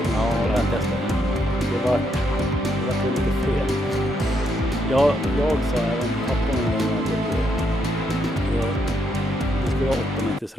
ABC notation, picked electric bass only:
X:1
M:4/4
L:1/8
Q:1/4=115
K:Gmix
V:1 name="Picked electric bass" clef=bass
G,,, G,,, G,,, F,,, F,, G,,, G,,, G,,, | G,,, G,,, G,,, G,,, G,,, G,,, G,,, G,,, | A,,, A,,, A,,, G,,, G,, A,,, A,,, A,,, | A,,, A,,, A,,, A,,, A,,, A,,, A,,, A,,, |
G,,,2 G,,, G,,, G,,, G,,, G,,,2 |]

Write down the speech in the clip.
emot, den Ja, den ja. brantaste. Mm. Det vart, det vart väl lite fel. jag, jag sa även, pappa min var med och byggde då. Och då, det skulle vara 8 meters